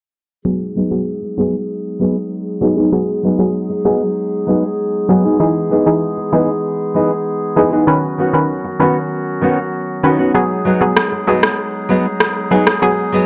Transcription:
0.45 F#3 G#3 B3 D#4 G#4
0.75 F#3 B3 D#4 G#4
0.91 F#3 B3 G#4
1.22 muted nylon-string guitar stroke
1.37 F#3 B3 D#4 G#4
1.99 F#3 B3 D#4 G#4
2.61 F#3 B3 D#4 G#4
2.77 F#3 B3 D#4 G#4
2.92 F#3 B3 G#4
3.23 F#3 B3 D#4 G#4
3.39 F#3 B3 G#4
3.70 muted nylon-string guitar stroke
3.85 F#3 B3 D#4 G#4
4.47 F#3 B3 D#4 G#4
5.09 F#3 B3 D#4 G#4
5.24 F#3 B3 D#4 G#4
5.40 E3 D#4 G#4
5.70 E3 B3 D#4 G#4
5.86 E3 D#4 G#4
6.17 muted nylon-string guitar stroke
6.32 E3 B3 D#4 G#4
6.94 E3 B3 D#4 G#4
7.56 E3 B3 D#4 G#4
7.72 E3 B3 D#4 G#4
7.87 D#3 F#3 C#4 F#4 B4
8.18 D#3 B3 C#4 F#4
8.33 D#3 C#4 B4
8.64 muted nylon-string guitar stroke
8.80 D#3 B3 C#4 F#4 B4
9.41 D#3 B3 C#4 F#4
10.03 D#3 B3 C#4 F#4 B4
10.19 D#3 B3 C#4 F#4
10.34 F#3 G#3 B3 D#4 G#4
10.65 F#3 B3 D#4 G#4
10.81 F#3 B3 G#4
10.97 cross-stick
11.12 muted nylon-string guitar stroke
11.27 F#3 B3 D#4 G#4
11.43 cross-stick
11.89 F#3 B3 D#4 G#4
12.20 cross-stick
12.51 F#3 B3 D#4 G#4
12.67 cross-stick
12.82 F#3 B3 G#4
13.12 F#3 B3 D#4 G#4

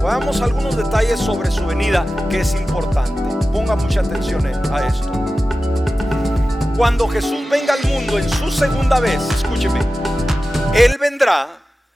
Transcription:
Already playing: E1 D4 E4 G4 B4 D5 E5 G5 B5 E6
0.11 high conga, shaker
0.21 G3, cross-stick, shaker
0.34 E1 E3, muted conga, high conga, shaker
0.46 kick, shaker
0.59 E4, shaker
0.70 E1, muted conga, high conga, low conga, shaker
0.84 shaker
0.95 kick, shaker
1.08 B3, muted conga, shaker
1.20 E1 G3 D4 E4 G4 B4 F#5, mid tom, high conga, shaker
1.33 G3 D4 E4 G4 B4 E5, shaker
1.44 E3, kick, muted conga, shaker
1.57 B1, cross-stick, shaker
1.69 D4, shaker
1.82 muted conga, shaker
1.93 E1 E3 D4 E4 G4 B4 E5, kick, cross-stick, shaker
2.07 high conga, shaker
2.18 G3, cross-stick, shaker
2.31 E1 E3, muted conga, high conga, shaker
2.42 kick, low conga, shaker
2.56 E4, shaker
2.67 E1, high conga, low conga, shaker
2.81 shaker
2.92 kick, shaker
3.05 B3, muted conga, shaker
3.16 E1 G3 D4 E4 G4 B4 F#5, shaker
3.30 G3 D4 E4 G4 B4 E5, shaker
3.41 E3, kick, muted conga, shaker
3.54 B1, high conga, shaker
3.66 D4, shaker
3.79 mid tom, muted conga, shaker
3.90 F#1 F#3 C#4 E4 F#4 A4 C#5 E5 F#5 A5 E6, kick, shaker
4.03 high conga, shaker
4.15 A3, cross-stick, shaker
4.27 F#1 F#3, muted conga, high conga, shaker
4.40 kick, shaker
4.53 F#4, shaker
4.64 F#1, muted conga, high conga, low conga, shaker
4.78 shaker
4.89 kick, shaker
5.02 C#4, muted conga, shaker
5.13 F#1 A3 C#4 E4 F#4 A4 F#5, mid tom, high conga, shaker
5.26 A3 C#4 E4 F#4 A4 E5, shaker
5.38 F#3, kick, muted conga, shaker
5.51 C#2, cross-stick, shaker
5.63 E4, shaker
5.76 muted conga, shaker
5.87 A1 A3 C#4 E4 G4 A4 E5 G5 A5 E6, kick, cross-stick, shaker
6.00 cross-stick, high conga, shaker
6.11 C#4, cross-stick, low conga, shaker
6.25 A1 A3, muted conga, high conga, shaker
6.36 kick, low conga, shaker
6.49 A4, shaker
6.60 A1, muted conga, high conga, low conga, shaker
6.74 shaker
6.85 kick, reverse cymbal, shaker
6.98 E4, muted conga, shaker
7.10 G1 C#4, shaker
7.23 C#4 E4 G4 A4 F#5, shaker
7.84 E1 E3 D4 E4 G4 B4 D5 E5 G5 B5 E6, kick, crash, shaker
7.97 shaker
8.08 E3, cross-stick, open hi-hat, shaker
8.21 E1, mid tom, muted conga, high conga, shaker
8.33 D4, kick, clap, shaker
8.46 shaker
8.57 E1 B2, open hi-hat, muted conga, low conga, shaker
8.71 mid tom, high conga, shaker
8.82 E3, kick, shaker
8.95 E3, muted conga, shaker
9.07 E1 D4 E4 G4 B4 F#5, open hi-hat, high conga, shaker
9.20 D4 E4 G4 B4 E5, high conga, shaker
9.31 kick, clap, muted conga, shaker
9.44 B1 B3, cross-stick, shaker
9.56 open hi-hat, high conga, shaker
9.69 G3, muted conga, shaker
9.80 E1 E3 D4 E4 G4 B4 E5 F#6, kick, cross-stick, shaker
9.94 shaker
10.05 E3, cross-stick, open hi-hat, shaker
10.18 E1, mid tom, muted conga, high conga, shaker
10.29 D4, kick, clap, low conga, shaker
10.43 open hi-hat, shaker
10.54 E1 B2, open hi-hat, low conga, shaker
10.67 mid tom, high conga, shaker
10.79 E3, kick, shaker

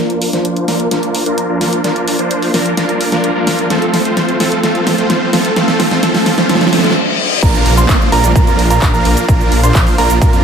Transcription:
0.00 F3 A#3 D4 F4 A#4, riser
0.10 closed hi-hat
0.22 open hi-hat
0.33 F3 A#3 D4 F4 C5, snare, closed hi-hat
0.45 closed hi-hat
0.56 closed hi-hat
0.68 F3 A#3 D4 F4 A#4, snare, open hi-hat
0.80 closed hi-hat
0.91 F3 A#3 D4 F4 A#4, snare, closed hi-hat
1.03 closed hi-hat
1.15 open hi-hat
1.26 F3 A#3 D4 F4 A#4, closed hi-hat
1.38 closed hi-hat
1.49 F3 A#3 D4 F4 A#4
1.61 snare, open hi-hat
1.73 closed hi-hat
1.84 F3 A#3 D4 F4 A#4, snare, closed hi-hat
1.96 closed hi-hat
2.08 open hi-hat
2.19 F3 A#3 D4 F4 C5, closed hi-hat
2.31 closed hi-hat
2.42 open hi-hat
2.54 F3 A#3 D4 F4 A#4, snare, open hi-hat
2.66 closed hi-hat
2.77 F3 A#3 D4 F4 A#4, snare, closed hi-hat
2.89 closed hi-hat
3.01 open hi-hat
3.12 F3 A#3 D4 F4 A#4, snare, closed hi-hat
3.24 closed hi-hat
3.35 F3 A#3 D4 F4 A#4
3.47 snare, open hi-hat
3.59 closed hi-hat
3.70 F3 A3 C4 F4 A4, snare, closed hi-hat
3.82 closed hi-hat
3.94 snare, open hi-hat
4.05 F3 A3 C4 F4 C5, closed hi-hat
4.17 snare, closed hi-hat
4.29 closed hi-hat
4.40 F3 A3 C4 F4 A4, snare, open hi-hat
4.52 closed hi-hat
4.63 F3 A3 C4 F4 A4, snare, closed hi-hat
4.75 closed hi-hat
4.87 snare, open hi-hat
4.98 F3 A3 C4 F4 C5, closed hi-hat
5.10 snare, closed hi-hat
5.33 F3 A3 C4 F4 A4, snare, open hi-hat
5.45 closed hi-hat
5.56 F3 A3 C4 F4 A4, snare, closed hi-hat
5.68 snare, closed hi-hat
5.80 snare, open hi-hat
5.91 F3 A3 C4 F4 C5, snare, closed hi-hat
6.03 F3 A3 C4 F4 A4, snare, closed hi-hat
6.15 snare, open hi-hat
6.26 snare, open hi-hat
6.38 F3 A3 C4 F4 C5, snare, closed hi-hat
6.49 F3 A3 C4 F4 A4, snare, closed hi-hat, reverse cymbal
6.55 snare
6.61 snare, closed hi-hat
6.67 snare
6.73 F3 A3 C4 F4 A4, snare, open hi-hat
6.79 snare
6.84 snare, closed hi-hat
6.90 snare
7.42 A#1 F3 A#3 D4 F4 A#4 A#5, kick, closed hi-hat, crash, downlifter, cabasa
7.55 cabasa
7.66 A#1, open hi-hat
7.77 F3 A#3 D4 F4 C5 C6, closed hi-hat, cabasa
7.89 A#1, kick, clap, closed hi-hat, cabasa
8.01 cabasa
8.12 A#1 F3 A#3 D4 F4 A#4 A#5, open hi-hat
8.24 A#1, closed hi-hat, cabasa
8.35 A#2 F3 A#3 A#4 A#5, kick, closed hi-hat, cabasa
8.47 F2, closed hi-hat, cabasa
8.59 A#1, open hi-hat
8.70 F3 A#3 D4 F4 A#4 A#5, closed hi-hat, cabasa
8.82 A#1, kick, clap, closed hi-hat, cabasa
8.94 F3 A#3 D4 F4 A#4 A#5, cabasa
9.05 A#1, open hi-hat
9.17 closed hi-hat, cabasa
9.28 A#1 F3 A#3 D4 F4 A#4 A#5, kick, closed hi-hat, cabasa
9.41 cabasa
9.52 A#1, open hi-hat
9.63 F3 A#3 D4 F4 C5 C6, closed hi-hat, cabasa
9.75 A#1, kick, clap, closed hi-hat, cabasa
9.87 open hi-hat, cabasa
9.98 A#1 F3 A#3 D4 F4 A#4 A#5, open hi-hat
10.10 A#1, closed hi-hat, cabasa
10.21 A#2 F3 A#3 D4 F4 A#4 A#5, kick, closed hi-hat, cabasa
10.33 F2, closed hi-hat, cabasa

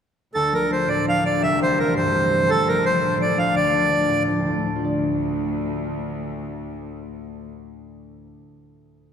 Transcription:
0.34 D2 A4
0.52 F3 A3 D4 A#4
0.70 F3 A3 D4 C5
0.87 A2 D5
1.04 F3 A3 D4
1.09 F5
1.22 F3 A3 D4 D5
1.41 C2 E5
1.59 E3 G3 C4 C5
1.76 E3 G3 C4 A#4
1.94 G2 C5
2.12 E3 G3 C4
2.30 E3 G3 C4
2.47 D2 A4
2.67 F3 A3 D4 A#4
2.83 F3 A3 D4 C5
3.02 A2
3.19 F3 A3 D4 D5
3.36 F3 A3 D4 F5
3.54 D2 D5
3.73 F3 A3 D4
3.90 F3 A3 D4
4.08 A2
4.27 F3 A3 D4
4.39 D2
4.44 F3 A3 D4
4.49 A2
4.58 A3
4.62 D2
4.67 D4
4.76 F4
4.84 D5

